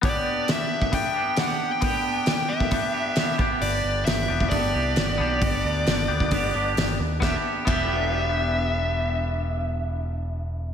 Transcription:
<<
  \new Staff \with { instrumentName = "Lead electric guitar" } { \time 4/4 \key e \minor \tempo 4 = 134 d''4 e''4 g''4 fis''8. g''16~ | g''4. e''2 r8 | d''4 e''4 d''2~ | d''2. r4 |
e''16 r8. e''2.~ | e''1 | }
  \new Staff \with { instrumentName = "Clean electric guitar" } { \time 4/4 \key e \minor <b d' g'>2 <b d' g'>2 | <b d' g'>2 <b d' g'>4. <b d' g'>8~ | <b d' g'>4. <b d' g'>2 <b d' g'>8~ | <b d' g'>4. <b d' g'>2 r8 |
<b d' g'>8 r8 <b d' g'>2.~ | <b d' g'>1 | }
  \new Staff \with { instrumentName = "Clean electric guitar" } { \time 4/4 \key e \minor <b d' g'>2~ <b d' g'>8 <b d' g'>8 <b d' g'>4 | <b d' g'>2~ <b d' g'>8 <b d' g'>8 <b d' g'>8 <b d' g'>8~ | <b d' g'>2 <b d' g'>8 <b d' g'>4 <b d' g'>8~ | <b d' g'>2 <b d' g'>8 <b d' g'>4 r8 |
<b d' g'>8 r8 <b d' g'>2.~ | <b d' g'>1 | }
  \new Staff \with { instrumentName = "Picked electric bass" } { \clef bass \time 4/4 \key e \minor r1 | r1 | g,,8 g,,8 g,,8 e,,8 g,,8 c,8 g,,8 b,,8 | g,,8 d,8 g,,8 d,8 g,,8 g,,8 g,,8 dis,8 |
e,,8 r8 e,,2.~ | e,,1 | }
  \new DrumStaff \with { instrumentName = "Drums" } \drummode { \time 4/4 <hho bd>4 <hho sn>8. bd16 <hho bd>4 <hho sn>4 | <hho bd>4 <hho sn>8. bd16 <hho bd>4 <hho sn>8 bd8 | hho4 <hho sn>8. bd16 <hho bd>4 <hho sn>4 | <hho bd>4 <hho sn>8. bd16 <hho bd>4 <hho sn>4 |
<bd sn>4 <cymc bd>4 r4 r4 | r4 r4 r4 r4 | }
>>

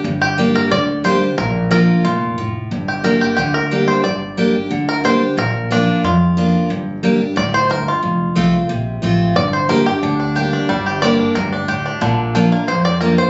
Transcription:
<<
  \new Staff \with { instrumentName = "Five-string banjo" } { \time 4/4 \key g \minor \tempo 4 = 180 << { r8 g'4 bes'8 d''4 c''4 | bes'4 bes'4 f'4. r8 | r8 g'8 bes'8 g'8 g'8 bes'4 c''8 | d''4. r4 bes'8 c''4 |
bes'4 d'4 f'2~ | f'8 r4. d''8 c''8 bes'8 f'8~ | f'2 r2 | d''8 c''8 bes'8 g'2~ g'8 |
r4 d''4 bes'8 r4. | r2 c''8 d''8 bes'8 c''8 | } \\ { r1 | r1 | r1 | r1 |
r1 | r1 | r1 | r2 d'8 d'8 g'8 d'8 |
g8 g'4 d'4 d'8 g'8 d'8 | d4 d'8 bes4. r4 | } >> }
  \new Staff \with { instrumentName = "Steel-string acoustic guitar" } { \time 4/4 \key g \minor << { r4 <g bes d' g'>4 r4 <g bes d' g'>8 <d' g'>8 | r4 <f bes d' f'>4 r2 | r4 <g bes d' g'>4 r4 <g bes d' g'>4 | r4 <g bes d' g'>8 <d' g'>8 r4 <g bes d' g'>8 <d' g'>8 |
r4 <f bes d' f'>4 r4 <f bes d' f'>4 | r4 <g bes d' g'>8 <d' g'>8 r2 | r4 <f a c' f'>8 <c' f'>8 r4 <f a c' f'>4 | r4 <g bes d' g'>8 d'8 r4 <g bes d' g'>4 |
r4 <g bes d' g'>4 r2 | r4 <f bes d' f'>8 <d' f'>8 r4 <f bes d' f'>4 | } \\ { g,2 d2 | bes,2 bes,4 a,4 | g,2 d2 | g,2 d2 |
bes,2 f,2 | g,2 a,4 g,4 | f,2 c2 | g,2 d2 |
g,2 g,4 a,4 | bes,2 f,2 | } >> }
  \new Staff \with { instrumentName = "Upright bass" } { \clef bass \time 4/4 \key g \minor g,,2 d,2 | bes,,2 f,,2 | g,,2 d,2 | g,,2 d,2 |
bes,,2 f,2 | g,,2 d,2 | f,,4 c,4 bes,,4 a,,4 | g,,2 d,2 |
g,,2 d,2 | bes,,2 f,2 | }
>>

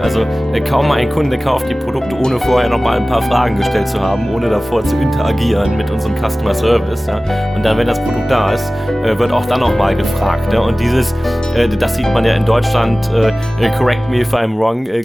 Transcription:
<<
  \new Staff \with { instrumentName = "Grand piano" } { \time 3/4 \key d \mixolydian \tempo 4 = 75 << { c''8. d''16 d''4 c''8 e''8 | fis''8 fis''8 g''8 g''4 d''8~ | d''8 r4. d''8. e''16 | fis''8. fis''8. d''8 b'8. b'16 |
c''8. d''16 d''4 d''8. e''16 | g''8. g''8. e''8 g''4 | } \\ { <fis' a'>4 <fis' a'>4. r8 | b'4. <b' e''>4 <g' a'>8~ | <g' a'>4 r4 <fis' a'>4 | <b' d''>8. <b' d''>4~ <b' d''>16 <d' fis'>4 |
gis'4 <gis' b'>4 <gis' b'>4 | <c'' e''>8. <c'' e''>4~ <c'' e''>16 <c'' e''>4 | } >> }
  \new Staff \with { instrumentName = "Steel-string acoustic guitar" } { \time 3/4 \key d \mixolydian <e' a'>4 r2 | r2 e'4 | d'4 c'4 r4 | r4 e'4 r8 fis'8~ |
fis'8 e'4 r4. | r4. e'4 r8 | }
  \new Staff \with { instrumentName = "Harmonium" } { \time 3/4 \key d \mixolydian << { <d e'>2. | <c d'>2. | <d g'>4 <d fis'>2 | <g a' b'>2. |
<e gis'>2. | <g' c''>2. | } \\ { <c' fis'>2. | b2. | c'2. | fis'2.~ |
fis'2. | a2. | } >> }
  \new Staff \with { instrumentName = "Harmonium" } { \time 3/4 \key d \mixolydian a2. | g2. | a2. | d'2. |
b,2. | r2. | }
  \new Staff \with { instrumentName = "Nylon-string guitar" } { \time 3/4 \key d \mixolydian << { <d a c' fis'>8 c'8 a8 fis'8 c'8 g16 a16 | g'8 e'8 b8 g'8 e'8 b8 | d'8 c'8 fis'8 c'4. | fis'8 d'8 b8 fis'8 d'8 b8 |
<e gis d' e'>8 d'8 gis8 e'8 b16 d'16 gis8 | <e g c' e'>4 g8 d'16 e'4~ e'16 | } \\ { d,2. | c2. | d,4 d,4 e,8 fis,8 | g,2. |
e,2. | a,2 b,8 c8 | } >> }
  \new Staff \with { instrumentName = "Fretless electric bass" } { \clef bass \time 3/4 \key d \mixolydian d,2. | c,2. | d,4 d,2 | g,,2. |
e,,2. | a,,2. | }
>>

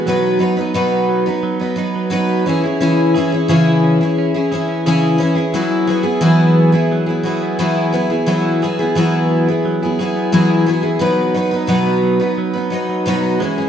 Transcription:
<<
  \new Staff \with { instrumentName = "Twelve-string acoustic guitar" } { \time 4/4 \key b \mixolydian \tempo 4 = 88 <b, fis b dis' b'>8 <fis b dis' b'>16 <b dis' b'>16 <b, fis b dis' b'>8. <b dis' b'>8 <b dis' b'>16 <fis b dis' b'>8 <b, fis b dis' b'>8 <e cis' e' gis'>16 <cis' e' gis'>16 | <cis e cis' e' gis'>8 <e cis' e' gis'>16 <cis' e' gis'>16 <cis e cis' e' gis'>8. <cis' e' gis'>8 <cis' e' gis'>16 <e cis' e' gis'>8 <cis e cis' e' gis'>8 <e cis' e' gis'>16 <cis' e' gis'>16 | <e fis b e' gis'>8 <fis b e' gis'>16 <b e' gis'>16 <e fis b e' gis'>8. <b e' gis'>8 <b e' gis'>16 <fis b e' gis'>8 <e fis b e' gis'>8 <fis b e' gis'>16 <b e' gis'>16 | <e fis b e' gis'>8 <fis b e' gis'>16 <b e' gis'>16 <e fis b e' gis'>8. <e' gis'>8 <b e' gis'>16 <fis b e' gis'>8 <e fis b e' gis'>8 <fis b e' gis'>16 <b e' gis'>16 |
<b, fis b dis' b'>8 <fis b dis' b'>16 <b dis' b'>16 <b, fis b dis' b'>8. <b dis' b'>8 <b dis' b'>16 <fis b dis' b'>8 <b, fis b dis' b'>8 <e cis' e' gis'>16 <cis' e' gis'>16 | }
  \new Staff \with { instrumentName = "Clean electric guitar" } { \time 4/4 \key b \mixolydian fis16 b16 dis'16 fis16 dis'16 b16 fis16 b16 fis16 b16 dis'16 fis16 dis'16 b16 cis'16 e'16 | cis'16 e'16 gis'16 cis'16 gis'16 e'16 cis'16 e'16 cis'16 e'16 gis'16 cis'16 gis'16 e'16 cis'16 e'16 | fis16 e'16 gis'16 b16 gis'16 e'16 b16 e'16 fis16 e'16 gis'16 b16 gis'16 e'16 b16 e'16 | fis16 e'16 gis'16 b16 gis'16 e'16 b16 e'16 fis16 e'16 gis'16 b16 gis'16 e'16 b16 e'16 |
fis16 b16 dis'16 fis16 dis'16 b16 fis16 b16 fis16 b16 dis'16 fis16 dis'16 b16 gis16 cis'16 | }
>>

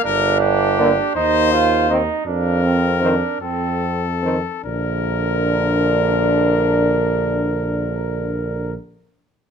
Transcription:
<<
  \new Staff \with { instrumentName = "Trumpet" } { \time 6/8 \key bes \major \tempo 4. = 49 bes'8 g'4 c''4 r8 | bes'4. a'4. | bes'2.~ | bes'2. | }
  \new Staff \with { instrumentName = "Flugelhorn" } { \time 6/8 \key bes \major d'4. ees'8 f'8 ees'8 | d'8 c'8 d'8 c'8. r8. | bes'2.~ | bes'2. | }
  \new Staff \with { instrumentName = "French horn" } { \time 6/8 \key bes \major r4 bes16 r4 r16 c'16 r16 | r4 c'16 r4 r16 c'16 r16 | d'2.~ | d'2. | }
  \new Staff \with { instrumentName = "Trombone" } { \clef bass \time 6/8 \key bes \major r4 d16 r4 r16 ees16 r16 | r4 ees16 r4 r16 ees16 r16 | d2.~ | d2. | }
  \new Staff \with { instrumentName = "Bass trombone" } { \clef bass \time 6/8 \key bes \major g,,4. ees,4. | f,4. f,4. | bes,,2.~ | bes,,2. | }
>>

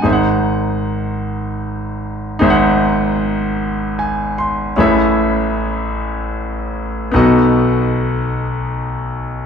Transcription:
\new Staff \with { instrumentName = "Grand piano" } { \time 6/8 \key gis \phrygian \tempo 4. = 51 << { r2. | r2 gis''8 bis''8 | r2. | r2. | } \\ { <gis,, gis, dis' gis' bis' e'' fis''>2. | <gis,, gis, dis' gis' bis' e'' fis''>2. | <a,, a, cis' e' gis' a' e''>2. | <b,, b, b dis' fis' a' dis''>2. | } >> }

